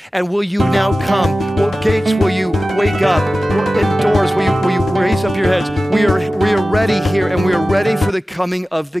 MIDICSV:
0, 0, Header, 1, 3, 480
1, 0, Start_track
1, 0, Tempo, 322581
1, 893, Time_signature, 12, 3, 24, 8
1, 12056, End_track
2, 0, Start_track
2, 0, Title_t, "Kora"
2, 0, Program_c, 0, 46
2, 889, Note_on_c, 0, 60, 71
2, 890, Note_on_c, 0, 48, 81
2, 1126, Note_off_c, 0, 60, 0
2, 1132, Note_on_c, 0, 60, 60
2, 1608, Note_on_c, 0, 55, 82
2, 2090, Note_on_c, 0, 62, 58
2, 2337, Note_on_c, 0, 50, 71
2, 2409, Note_off_c, 0, 48, 0
2, 2409, Note_off_c, 0, 55, 0
2, 2574, Note_off_c, 0, 62, 0
2, 2580, Note_on_c, 0, 62, 64
2, 2816, Note_on_c, 0, 69, 60
2, 3059, Note_on_c, 0, 57, 75
2, 3297, Note_on_c, 0, 66, 58
2, 3778, Note_on_c, 0, 43, 81
2, 3810, Note_off_c, 0, 60, 0
2, 3850, Note_off_c, 0, 50, 0
2, 3900, Note_on_c, 0, 79, 63
2, 4025, Note_on_c, 0, 78, 65
2, 4142, Note_on_c, 0, 76, 70
2, 4257, Note_off_c, 0, 78, 0
2, 4263, Note_on_c, 0, 78, 66
2, 4353, Note_off_c, 0, 79, 0
2, 4379, Note_off_c, 0, 76, 0
2, 4385, Note_on_c, 0, 76, 68
2, 4506, Note_on_c, 0, 50, 79
2, 4508, Note_on_c, 0, 74, 71
2, 4621, Note_on_c, 0, 72, 66
2, 4741, Note_on_c, 0, 71, 69
2, 4777, Note_off_c, 0, 69, 0
2, 4856, Note_on_c, 0, 69, 56
2, 4973, Note_off_c, 0, 71, 0
2, 4979, Note_on_c, 0, 71, 62
2, 5069, Note_off_c, 0, 72, 0
2, 5079, Note_off_c, 0, 62, 0
2, 5097, Note_on_c, 0, 72, 67
2, 5199, Note_off_c, 0, 43, 0
2, 5211, Note_off_c, 0, 74, 0
2, 5216, Note_on_c, 0, 43, 73
2, 5217, Note_on_c, 0, 74, 59
2, 5305, Note_off_c, 0, 66, 0
2, 5305, Note_off_c, 0, 78, 0
2, 5325, Note_off_c, 0, 72, 0
2, 5331, Note_on_c, 0, 72, 65
2, 5421, Note_off_c, 0, 71, 0
2, 5450, Note_on_c, 0, 71, 68
2, 5565, Note_off_c, 0, 69, 0
2, 5571, Note_on_c, 0, 69, 68
2, 5694, Note_on_c, 0, 67, 66
2, 5807, Note_off_c, 0, 69, 0
2, 5813, Note_on_c, 0, 69, 61
2, 5918, Note_off_c, 0, 50, 0
2, 5923, Note_off_c, 0, 76, 0
2, 5930, Note_off_c, 0, 71, 0
2, 5935, Note_on_c, 0, 50, 79
2, 5936, Note_on_c, 0, 71, 66
2, 6025, Note_off_c, 0, 72, 0
2, 6031, Note_off_c, 0, 57, 0
2, 6053, Note_on_c, 0, 66, 61
2, 6142, Note_off_c, 0, 67, 0
2, 6180, Note_on_c, 0, 67, 69
2, 6285, Note_off_c, 0, 69, 0
2, 6291, Note_on_c, 0, 69, 61
2, 6407, Note_off_c, 0, 67, 0
2, 6413, Note_on_c, 0, 67, 64
2, 6503, Note_off_c, 0, 66, 0
2, 6530, Note_on_c, 0, 64, 59
2, 6648, Note_on_c, 0, 48, 81
2, 6650, Note_on_c, 0, 60, 71
2, 6731, Note_off_c, 0, 43, 0
2, 6731, Note_off_c, 0, 50, 0
2, 6738, Note_off_c, 0, 71, 0
2, 6866, Note_off_c, 0, 74, 0
2, 6889, Note_off_c, 0, 60, 0
2, 6895, Note_on_c, 0, 60, 62
2, 7370, Note_on_c, 0, 55, 81
2, 7852, Note_on_c, 0, 62, 55
2, 8093, Note_on_c, 0, 50, 77
2, 8170, Note_off_c, 0, 48, 0
2, 8170, Note_off_c, 0, 55, 0
2, 8252, Note_off_c, 0, 69, 0
2, 8335, Note_off_c, 0, 62, 0
2, 8341, Note_on_c, 0, 62, 67
2, 8515, Note_off_c, 0, 67, 0
2, 8574, Note_on_c, 0, 69, 61
2, 8813, Note_on_c, 0, 57, 74
2, 8862, Note_off_c, 0, 64, 0
2, 9049, Note_on_c, 0, 66, 56
2, 9534, Note_on_c, 0, 43, 85
2, 9538, Note_on_c, 0, 67, 70
2, 9573, Note_off_c, 0, 60, 0
2, 9609, Note_off_c, 0, 50, 0
2, 9772, Note_off_c, 0, 67, 0
2, 9778, Note_on_c, 0, 67, 57
2, 9867, Note_off_c, 0, 66, 0
2, 10254, Note_on_c, 0, 50, 87
2, 10535, Note_off_c, 0, 69, 0
2, 10731, Note_on_c, 0, 69, 61
2, 10840, Note_off_c, 0, 62, 0
2, 10950, Note_off_c, 0, 43, 0
2, 10968, Note_on_c, 0, 43, 73
2, 11206, Note_off_c, 0, 67, 0
2, 11212, Note_on_c, 0, 67, 60
2, 11450, Note_on_c, 0, 74, 59
2, 11673, Note_off_c, 0, 50, 0
2, 11691, Note_on_c, 0, 50, 75
2, 11785, Note_off_c, 0, 57, 0
2, 11926, Note_on_c, 0, 71, 61
2, 12056, Note_off_c, 0, 43, 0
2, 12056, Note_off_c, 0, 50, 0
2, 12056, Note_off_c, 0, 67, 0
2, 12056, Note_off_c, 0, 69, 0
2, 12056, Note_off_c, 0, 71, 0
2, 12056, Note_off_c, 0, 74, 0
2, 12056, End_track
3, 0, Start_track
3, 0, Title_t, "Djembe"
3, 883, Note_on_c, 9, 64, 69
3, 1002, Note_on_c, 9, 63, 52
3, 1032, Note_off_c, 9, 64, 0
3, 1111, Note_on_c, 9, 62, 71
3, 1151, Note_off_c, 9, 63, 0
3, 1234, Note_off_c, 9, 62, 0
3, 1234, Note_on_c, 9, 62, 22
3, 1360, Note_on_c, 9, 64, 68
3, 1383, Note_off_c, 9, 62, 0
3, 1479, Note_on_c, 9, 62, 51
3, 1479, Note_on_c, 9, 63, 53
3, 1509, Note_off_c, 9, 64, 0
3, 1628, Note_off_c, 9, 62, 0
3, 1628, Note_off_c, 9, 63, 0
3, 1725, Note_on_c, 9, 62, 21
3, 1845, Note_off_c, 9, 62, 0
3, 1845, Note_on_c, 9, 62, 71
3, 1845, Note_on_c, 9, 64, 68
3, 1994, Note_off_c, 9, 62, 0
3, 1994, Note_off_c, 9, 64, 0
3, 2086, Note_on_c, 9, 62, 21
3, 2086, Note_on_c, 9, 63, 64
3, 2208, Note_off_c, 9, 62, 0
3, 2208, Note_on_c, 9, 62, 54
3, 2235, Note_off_c, 9, 63, 0
3, 2333, Note_on_c, 9, 64, 64
3, 2357, Note_off_c, 9, 62, 0
3, 2482, Note_off_c, 9, 64, 0
3, 2566, Note_on_c, 9, 62, 69
3, 2689, Note_on_c, 9, 63, 53
3, 2715, Note_off_c, 9, 62, 0
3, 2807, Note_on_c, 9, 64, 66
3, 2838, Note_off_c, 9, 63, 0
3, 2927, Note_on_c, 9, 62, 53
3, 2955, Note_off_c, 9, 64, 0
3, 3076, Note_off_c, 9, 62, 0
3, 3287, Note_on_c, 9, 62, 62
3, 3287, Note_on_c, 9, 63, 66
3, 3287, Note_on_c, 9, 64, 66
3, 3436, Note_off_c, 9, 62, 0
3, 3436, Note_off_c, 9, 63, 0
3, 3436, Note_off_c, 9, 64, 0
3, 3646, Note_on_c, 9, 62, 50
3, 3769, Note_on_c, 9, 64, 72
3, 3795, Note_off_c, 9, 62, 0
3, 3882, Note_on_c, 9, 63, 54
3, 3918, Note_off_c, 9, 64, 0
3, 4007, Note_on_c, 9, 62, 66
3, 4031, Note_off_c, 9, 63, 0
3, 4126, Note_off_c, 9, 62, 0
3, 4126, Note_on_c, 9, 62, 23
3, 4243, Note_on_c, 9, 64, 68
3, 4275, Note_off_c, 9, 62, 0
3, 4363, Note_on_c, 9, 62, 54
3, 4363, Note_on_c, 9, 63, 53
3, 4392, Note_off_c, 9, 64, 0
3, 4512, Note_off_c, 9, 62, 0
3, 4512, Note_off_c, 9, 63, 0
3, 4608, Note_on_c, 9, 62, 23
3, 4718, Note_off_c, 9, 62, 0
3, 4718, Note_on_c, 9, 62, 66
3, 4718, Note_on_c, 9, 64, 69
3, 4867, Note_off_c, 9, 62, 0
3, 4867, Note_off_c, 9, 64, 0
3, 4961, Note_on_c, 9, 62, 22
3, 4961, Note_on_c, 9, 63, 64
3, 5083, Note_off_c, 9, 62, 0
3, 5083, Note_on_c, 9, 62, 52
3, 5110, Note_off_c, 9, 63, 0
3, 5201, Note_on_c, 9, 64, 63
3, 5232, Note_off_c, 9, 62, 0
3, 5350, Note_off_c, 9, 64, 0
3, 5444, Note_on_c, 9, 62, 69
3, 5565, Note_on_c, 9, 63, 50
3, 5593, Note_off_c, 9, 62, 0
3, 5683, Note_on_c, 9, 64, 69
3, 5714, Note_off_c, 9, 63, 0
3, 5805, Note_on_c, 9, 62, 51
3, 5831, Note_off_c, 9, 64, 0
3, 5954, Note_off_c, 9, 62, 0
3, 6169, Note_on_c, 9, 62, 58
3, 6169, Note_on_c, 9, 63, 58
3, 6169, Note_on_c, 9, 64, 62
3, 6318, Note_off_c, 9, 62, 0
3, 6318, Note_off_c, 9, 63, 0
3, 6318, Note_off_c, 9, 64, 0
3, 6526, Note_on_c, 9, 62, 44
3, 6653, Note_on_c, 9, 64, 62
3, 6675, Note_off_c, 9, 62, 0
3, 6772, Note_on_c, 9, 63, 50
3, 6802, Note_off_c, 9, 64, 0
3, 6890, Note_on_c, 9, 62, 66
3, 6921, Note_off_c, 9, 63, 0
3, 7012, Note_off_c, 9, 62, 0
3, 7012, Note_on_c, 9, 62, 19
3, 7132, Note_on_c, 9, 64, 61
3, 7161, Note_off_c, 9, 62, 0
3, 7250, Note_on_c, 9, 62, 53
3, 7250, Note_on_c, 9, 63, 50
3, 7281, Note_off_c, 9, 64, 0
3, 7399, Note_off_c, 9, 62, 0
3, 7399, Note_off_c, 9, 63, 0
3, 7497, Note_on_c, 9, 62, 21
3, 7623, Note_off_c, 9, 62, 0
3, 7623, Note_on_c, 9, 62, 61
3, 7623, Note_on_c, 9, 64, 65
3, 7771, Note_off_c, 9, 62, 0
3, 7771, Note_off_c, 9, 64, 0
3, 7864, Note_on_c, 9, 62, 20
3, 7864, Note_on_c, 9, 63, 62
3, 7981, Note_off_c, 9, 62, 0
3, 7981, Note_on_c, 9, 62, 47
3, 8012, Note_off_c, 9, 63, 0
3, 8102, Note_on_c, 9, 64, 61
3, 8130, Note_off_c, 9, 62, 0
3, 8251, Note_off_c, 9, 64, 0
3, 8339, Note_on_c, 9, 62, 67
3, 8460, Note_on_c, 9, 63, 45
3, 8488, Note_off_c, 9, 62, 0
3, 8580, Note_on_c, 9, 64, 58
3, 8609, Note_off_c, 9, 63, 0
3, 8696, Note_on_c, 9, 62, 45
3, 8729, Note_off_c, 9, 64, 0
3, 8845, Note_off_c, 9, 62, 0
3, 9054, Note_on_c, 9, 62, 58
3, 9054, Note_on_c, 9, 63, 58
3, 9054, Note_on_c, 9, 64, 63
3, 9203, Note_off_c, 9, 62, 0
3, 9203, Note_off_c, 9, 63, 0
3, 9203, Note_off_c, 9, 64, 0
3, 9418, Note_on_c, 9, 62, 46
3, 9538, Note_on_c, 9, 64, 61
3, 9567, Note_off_c, 9, 62, 0
3, 9655, Note_on_c, 9, 63, 50
3, 9687, Note_off_c, 9, 64, 0
3, 9782, Note_on_c, 9, 62, 65
3, 9804, Note_off_c, 9, 63, 0
3, 9931, Note_off_c, 9, 62, 0
3, 10022, Note_on_c, 9, 64, 62
3, 10145, Note_on_c, 9, 62, 51
3, 10145, Note_on_c, 9, 63, 52
3, 10171, Note_off_c, 9, 64, 0
3, 10294, Note_off_c, 9, 62, 0
3, 10294, Note_off_c, 9, 63, 0
3, 10492, Note_on_c, 9, 62, 68
3, 10492, Note_on_c, 9, 64, 65
3, 10641, Note_off_c, 9, 62, 0
3, 10641, Note_off_c, 9, 64, 0
3, 10735, Note_on_c, 9, 63, 57
3, 10852, Note_on_c, 9, 62, 45
3, 10884, Note_off_c, 9, 63, 0
3, 10968, Note_on_c, 9, 64, 62
3, 11001, Note_off_c, 9, 62, 0
3, 11117, Note_off_c, 9, 64, 0
3, 11205, Note_on_c, 9, 62, 70
3, 11324, Note_on_c, 9, 63, 51
3, 11354, Note_off_c, 9, 62, 0
3, 11442, Note_on_c, 9, 64, 63
3, 11473, Note_off_c, 9, 63, 0
3, 11561, Note_on_c, 9, 62, 56
3, 11591, Note_off_c, 9, 64, 0
3, 11709, Note_off_c, 9, 62, 0
3, 11925, Note_on_c, 9, 62, 62
3, 11925, Note_on_c, 9, 63, 66
3, 11925, Note_on_c, 9, 64, 61
3, 12056, Note_off_c, 9, 62, 0
3, 12056, Note_off_c, 9, 63, 0
3, 12056, Note_off_c, 9, 64, 0
3, 12056, End_track
0, 0, End_of_file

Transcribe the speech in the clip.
And will you now come? What gates will you wake up? Doors, will you, will you raise up your heads? We are, we are ready here and we are ready for the coming of the